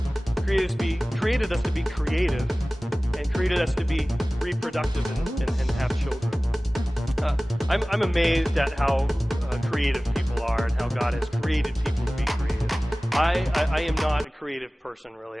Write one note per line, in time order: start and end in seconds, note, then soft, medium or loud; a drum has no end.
0.05 0.14 A#1 medium
0.05 0.11 C#3 loud
0.05 closed hi-hat soft
0.16 cross-stick medium
0.16 closed hi-hat medium
0.16 open hi-hat medium
0.27 0.35 A#1 medium
0.27 0.32 A#2 medium
0.27 closed hi-hat soft
0.37 0.41 F3 medium
0.37 kick loud
0.37 cross-stick medium
0.37 closed hi-hat medium
0.48 0.56 A#2 medium
0.48 closed hi-hat soft
0.58 0.67 A#1 medium
0.58 cross-stick medium
0.58 closed hi-hat medium
0.58 open hi-hat loud
0.69 0.78 A#2 medium
0.69 closed hi-hat medium
0.79 0.85 A#3 loud
0.79 kick loud
0.79 cross-stick medium
0.79 snare loud
0.79 closed hi-hat medium
0.90 0.99 A#1 medium
0.90 0.94 A#2 medium
0.90 closed hi-hat soft
1.01 1.10 A#2 loud
1.01 cross-stick medium
1.01 closed hi-hat medium
1.01 open hi-hat medium
1.12 1.20 A#2 medium
1.12 1.15 C3 loud
1.12 closed hi-hat soft
1.22 kick loud
1.22 cross-stick medium
1.22 closed hi-hat medium
1.33 1.39 C#3 loud
1.33 closed hi-hat soft
1.43 1.52 A#1 loud
1.43 cross-stick medium
1.43 closed hi-hat medium
1.43 open hi-hat loud
1.54 1.63 A#1 medium
1.54 1.60 A#2 medium
1.54 snare medium
1.54 closed hi-hat soft
1.64 1.68 F3 medium
1.64 kick loud
1.64 cross-stick medium
1.64 snare loud
1.64 closed hi-hat medium
1.75 1.84 A#1 medium
1.75 1.84 A#2 medium
1.75 snare soft
1.75 closed hi-hat soft
1.86 cross-stick medium
1.86 closed hi-hat medium
1.86 open hi-hat medium
1.97 2.06 A#1 medium
1.97 closed hi-hat medium
2.07 2.13 A#3 loud
2.07 kick loud
2.07 cross-stick medium
2.07 closed hi-hat medium
2.18 2.21 A#2 medium
2.18 closed hi-hat soft
2.28 2.37 A#1 loud
2.28 2.37 A#2 loud
2.28 kick medium
2.28 cross-stick medium
2.28 snare soft
2.28 closed hi-hat medium
2.28 open hi-hat loud
2.39 2.48 A#2 medium
2.39 2.43 C3 loud
2.39 closed hi-hat medium
2.50 kick loud
2.50 cross-stick medium
2.50 snare loud
2.50 closed hi-hat medium
2.60 2.69 A#1 medium
2.60 2.66 C#3 loud
2.60 closed hi-hat medium
2.71 cross-stick medium
2.71 closed hi-hat medium
2.71 open hi-hat medium
2.82 2.91 A#2 medium
2.82 2.88 A#2 medium
2.82 closed hi-hat medium
2.92 2.96 F3 medium
2.92 kick loud
2.92 cross-stick medium
2.92 closed hi-hat medium
3.03 3.12 A#2 medium
3.03 closed hi-hat medium
3.13 3.23 A#1 loud
3.13 cross-stick medium
3.13 closed hi-hat medium
3.13 open hi-hat loud
3.24 3.33 A#1 medium
3.24 closed hi-hat medium
3.34 3.41 A#3 loud
3.34 kick loud
3.34 cross-stick medium
3.34 snare loud
3.34 closed hi-hat medium
3.46 3.54 A#1 medium
3.46 3.49 A#2 medium
3.46 closed hi-hat medium
3.56 3.65 A#2 loud
3.56 cross-stick medium
3.56 closed hi-hat medium
3.56 open hi-hat medium
3.67 3.76 A#1 medium
3.67 3.70 C3 loud
3.67 closed hi-hat medium
3.77 kick loud
3.77 cross-stick medium
3.77 closed hi-hat medium
3.88 3.94 C#3 loud
3.88 closed hi-hat soft
3.88 closed hi-hat medium
3.98 4.08 A#1 medium
3.98 kick medium
3.98 cross-stick medium
3.98 closed hi-hat medium
3.98 open hi-hat loud
4.09 4.15 A#2 medium
4.09 4.18 A#2 medium
4.09 closed hi-hat medium
4.20 4.24 F3 medium
4.20 kick loud
4.20 cross-stick medium
4.20 snare loud
4.20 closed hi-hat medium
4.31 4.40 A#1 medium
4.31 4.39 A#2 medium
4.31 closed hi-hat medium
4.41 cross-stick medium
4.41 closed hi-hat medium
4.41 open hi-hat medium
4.52 4.61 A#2 medium
4.52 closed hi-hat medium
4.62 4.69 A#3 loud
4.62 cross-stick medium
4.62 closed hi-hat medium
4.73 4.85 A#2 medium
4.73 closed hi-hat medium
4.84 4.93 A#1 loud
4.84 4.87 A#1 medium
4.84 cross-stick medium
4.84 snare medium
4.84 closed hi-hat medium
4.84 open hi-hat loud
4.89 snare medium
4.89 closed hi-hat medium
4.94 5.03 A#1 medium
4.94 5.03 A#2 medium
4.94 snare medium
4.94 closed hi-hat medium
4.99 snare medium
4.99 closed hi-hat medium
5.05 5.18 A2 medium
5.05 cross-stick medium
5.05 snare loud
5.05 closed hi-hat medium
5.16 5.25 F1 medium
5.16 5.28 F3 medium
5.16 snare soft
5.16 closed hi-hat medium
5.26 5.39 C#4 medium
5.26 cross-stick medium
5.26 closed hi-hat medium
5.26 open hi-hat medium
5.37 5.46 A#1 medium
5.37 5.43 C3 loud
5.37 closed hi-hat medium
5.47 5.54 A#3 loud
5.47 kick loud
5.47 cross-stick medium
5.47 closed hi-hat medium
5.47 crash medium
5.58 5.62 A#2 medium
5.58 closed hi-hat medium
5.69 5.78 A#1 medium
5.69 5.78 A#2 loud
5.69 kick medium
5.69 cross-stick medium
5.69 snare soft
5.69 closed hi-hat medium
5.69 open hi-hat loud
5.80 5.88 A#2 medium
5.80 5.83 C3 loud
5.80 closed hi-hat medium
5.90 kick loud
5.90 cross-stick medium
5.90 snare loud
5.90 closed hi-hat medium
6.01 6.10 A#1 medium
6.01 6.07 C#3 loud
6.01 closed hi-hat medium
6.11 cross-stick medium
6.11 closed hi-hat medium
6.11 open hi-hat medium
6.22 6.28 A#2 medium
6.22 6.31 A#2 medium
6.22 closed hi-hat medium
6.33 6.36 F3 medium
6.33 kick loud
6.33 cross-stick medium
6.33 closed hi-hat medium
6.44 6.52 A#2 medium
6.44 closed hi-hat medium
6.54 6.63 A#1 medium
6.54 cross-stick medium
6.54 closed hi-hat medium
6.54 open hi-hat loud
6.65 6.74 A#1 medium
6.65 closed hi-hat medium
6.75 6.81 A#3 loud
6.75 kick loud
6.75 cross-stick medium
6.75 snare loud
6.75 closed hi-hat medium
6.75 closed hi-hat loud
6.86 6.95 A#1 medium
6.86 6.90 A#2 medium
6.86 closed hi-hat medium
6.96 7.06 A#2 loud
6.96 cross-stick medium
6.96 closed hi-hat medium
6.96 open hi-hat medium
7.07 7.16 A#1 medium
7.07 7.11 C3 loud
7.07 closed hi-hat medium
7.18 kick loud
7.18 cross-stick medium
7.18 closed hi-hat loud
7.18 closed hi-hat medium
7.29 7.34 C#3 loud
7.29 closed hi-hat medium
7.29 closed hi-hat soft
7.39 7.48 A#1 loud
7.39 cross-stick medium
7.39 closed hi-hat medium
7.39 open hi-hat loud
7.50 7.59 A#2 medium
7.50 7.56 A#2 medium
7.50 closed hi-hat medium
7.60 7.64 F3 medium
7.60 kick loud
7.60 cross-stick medium
7.60 snare loud
7.60 closed hi-hat medium
7.71 7.80 A#1 medium
7.71 7.80 A#2 medium
7.71 closed hi-hat medium
7.82 cross-stick medium
7.82 closed hi-hat medium
7.82 open hi-hat loud
7.93 8.01 A#2 medium
7.93 closed hi-hat medium
8.03 8.09 A#3 loud
8.03 kick loud
8.03 cross-stick medium
8.03 closed hi-hat medium
8.14 8.17 A#2 medium
8.14 closed hi-hat medium
8.24 8.33 A#1 loud
8.24 8.33 A#2 loud
8.24 cross-stick medium
8.24 closed hi-hat medium
8.24 open hi-hat loud
8.35 8.44 A#1 medium
8.35 8.38 C3 loud
8.35 snare medium
8.35 closed hi-hat medium
8.45 kick loud
8.45 cross-stick medium
8.45 snare loud
8.45 closed hi-hat medium
8.56 8.65 A#1 medium
8.56 8.62 C#3 loud
8.56 snare soft
8.56 closed hi-hat medium
8.67 cross-stick medium
8.67 closed hi-hat medium
8.67 open hi-hat medium
8.78 8.86 A#1 medium
8.78 8.83 A#2 medium
8.78 closed hi-hat medium
8.88 8.92 F3 medium
8.88 kick loud
8.88 cross-stick medium
8.88 closed hi-hat medium
8.99 9.08 A#2 medium
8.99 closed hi-hat medium
9.09 9.18 A#1 loud
9.09 kick medium
9.09 cross-stick medium
9.09 snare soft
9.09 closed hi-hat medium
9.09 open hi-hat loud
9.20 9.29 A#2 medium
9.20 closed hi-hat medium
9.30 9.37 A#3 loud
9.30 kick loud
9.30 cross-stick medium
9.30 snare loud
9.30 closed hi-hat medium
9.41 9.50 A#1 medium
9.41 9.45 A#2 medium
9.41 closed hi-hat medium
9.52 9.61 A#2 loud
9.52 cross-stick medium
9.52 closed hi-hat medium
9.52 open hi-hat loud
9.63 9.71 A#2 medium
9.63 9.66 C3 loud
9.63 closed hi-hat medium
9.73 kick loud
9.73 cross-stick loud
9.73 closed hi-hat medium
9.84 9.90 C#3 loud
9.84 closed hi-hat medium
9.94 10.03 A#1 medium
9.94 cross-stick loud
9.94 closed hi-hat medium
9.94 open hi-hat loud
10.05 10.14 A#1 medium
10.05 10.11 A#2 medium
10.05 closed hi-hat medium
10.16 10.19 F3 medium
10.16 kick loud
10.16 cross-stick medium
10.16 snare loud
10.16 closed hi-hat medium
10.27 10.35 A#1 medium
10.27 10.35 A#2 medium
10.27 closed hi-hat medium
10.37 cross-stick medium
10.37 closed hi-hat medium
10.37 open hi-hat loud
10.48 10.57 A#1 medium
10.48 closed hi-hat medium
10.58 10.64 A#3 loud
10.58 kick loud
10.58 cross-stick loud
10.58 closed hi-hat medium
10.69 10.73 A#2 medium
10.69 closed hi-hat soft
10.79 10.89 A#1 loud
10.79 10.89 A#2 loud
10.79 cross-stick medium
10.79 closed hi-hat medium
10.79 open hi-hat loud
10.90 10.99 A#2 medium
10.90 10.94 C3 loud
10.90 closed hi-hat medium
11.01 kick loud
11.01 cross-stick medium
11.01 snare loud
11.01 closed hi-hat medium
11.12 11.20 A#1 medium
11.12 11.17 C#3 loud
11.12 closed hi-hat medium
11.22 cross-stick loud
11.22 closed hi-hat medium
11.22 open hi-hat loud
11.33 11.39 A#2 medium
11.33 11.42 A#2 medium
11.33 closed hi-hat soft
11.43 11.47 F3 medium
11.43 kick loud
11.43 cross-stick medium
11.43 closed hi-hat medium
11.54 11.63 A#2 medium
11.54 closed hi-hat medium
11.64 11.74 A#1 loud
11.64 cross-stick loud
11.64 closed hi-hat medium
11.64 open hi-hat loud
11.75 11.84 A#1 medium
11.75 snare medium
11.75 closed hi-hat medium
11.86 11.90 A#2 medium
11.86 kick loud
11.86 cross-stick medium
11.86 snare loud
11.86 closed hi-hat medium
11.86 closed hi-hat loud
11.97 12.05 A#1 medium
11.97 12.05 A#2 loud
11.97 snare soft
11.97 closed hi-hat medium
12.07 12.19 C3 medium
12.07 cross-stick medium
12.07 closed hi-hat medium
12.07 open hi-hat loud
12.18 12.27 A#1 medium
12.18 12.24 C#3 loud
12.18 closed hi-hat medium
12.28 kick loud
12.28 cross-stick loud
12.28 clap loud
12.28 closed hi-hat medium
12.39 12.45 C#3 loud
12.39 closed hi-hat soft
12.50 12.59 A#1 medium
12.50 kick medium
12.50 cross-stick medium
12.50 snare soft
12.50 closed hi-hat medium
12.50 open hi-hat loud
12.60 12.69 A#2 medium
12.60 12.64 C#3 medium
12.60 closed hi-hat medium
12.70 12.75 F3 medium
12.70 kick loud
12.70 cross-stick medium
12.70 snare loud
12.70 clap loud
12.70 closed hi-hat medium
12.82 12.91 A#1 medium
12.82 12.91 A#2 medium
12.82 closed hi-hat soft
12.92 cross-stick loud
12.92 closed hi-hat medium
12.92 open hi-hat medium
13.03 13.12 A#2 medium
13.03 closed hi-hat soft
13.13 13.20 A#3 loud
13.13 kick loud
13.13 cross-stick medium
13.13 clap loud
13.13 closed hi-hat medium
13.24 13.28 A#2 medium
13.24 closed hi-hat medium
13.34 13.44 A#1 loud
13.34 13.44 A#2 loud
13.34 cross-stick loud
13.34 closed hi-hat medium
13.34 open hi-hat loud
13.46 13.54 A#1 medium
13.46 13.49 C3 loud
13.46 closed hi-hat medium
13.56 kick loud
13.56 cross-stick loud
13.56 snare loud
13.56 clap loud
13.56 closed hi-hat medium
13.67 13.76 A#1 medium
13.67 13.73 C#3 loud
13.67 closed hi-hat soft
13.77 cross-stick medium
13.77 closed hi-hat medium
13.77 open hi-hat medium
13.88 13.97 A#1 medium
13.88 13.92 C#3 medium
13.88 closed hi-hat soft
13.98 14.02 F3 medium
13.98 kick loud
13.98 cross-stick medium
13.98 clap loud
13.98 closed hi-hat medium
14.09 14.18 A#2 medium
14.09 closed hi-hat soft
14.20 14.24 A#1 loud
14.20 cross-stick loud
14.20 closed hi-hat medium
14.20 open hi-hat loud